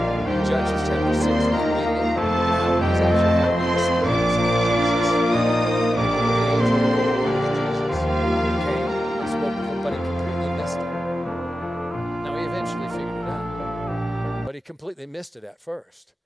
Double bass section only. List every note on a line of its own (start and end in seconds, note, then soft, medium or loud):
0.00 0.22 A#1 medium
0.26 2.17 D#2 loud
2.17 4.07 F2 loud
4.06 4.59 A#1 loud
5.97 6.50 A#1 loud
7.90 8.45 D#2 medium
9.90 10.47 F2 medium
11.92 14.48 A#1 medium